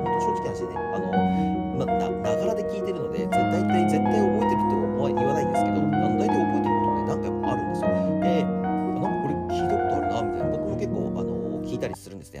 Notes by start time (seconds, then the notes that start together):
Already playing: D#2 A#2 F#3 A#3 F#4 A#4 D#5 F5 F#5
0.06 A#4 A#5
0.27 F#4
0.44 A#4
0.61 F#4
0.76 A#4 G#5
0.98 F#3
1.13 F#2 F#5
1.35 D#3
1.54 F#3
1.72 A#3
1.88 A#4 F5
2.09 F#4
2.24 A#4 D#5
2.44 F#4
2.63 A#4
2.81 F#4
2.98 A#4
3.17 F#3
3.32 G#2 F5
3.54 G#3
3.70 F3 F#5
3.91 B3
4.05 F4 G#5
4.27 B3
4.42 B4 A#5
4.63 F4
4.83 B4
5.01 F4
5.17 B3 G#5
5.39 F3
5.54 G#2 F5
5.77 D3
5.93 F3 F#5
6.13 A#3
6.29 D4 G#5
6.50 F4
6.66 A#4 A#5
6.88 D5
7.06 A#4
7.25 F4
7.43 D4 G#5
7.66 F3
7.83 F#2 D#5
8.06 D#3
8.22 F#3 F5
8.47 A#3
8.64 D#4 F#5
8.86 F#4
9.05 A#1 G#5
9.29 F2
9.49 F3 F5
9.59 F#5
9.70 A#3 F5
9.79 F#5
9.88 F5
9.95 D4 F#5
10.03 F5
10.17 F4
10.40 D#2 D#5
10.68 A#2
10.91 F#3
11.18 A#3
11.44 D#4
11.72 F#4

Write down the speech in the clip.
本当正直な話ね、あの、まな、ながらで聞いてるので、大体絶対覚えてるとは思わ言わないんですけど、あの、大体覚えてることもね、何回もあるんですよ。で、あなんかこれ聞いたことあるな、みたいな。僕も結構、あの、聞いたりするんですね。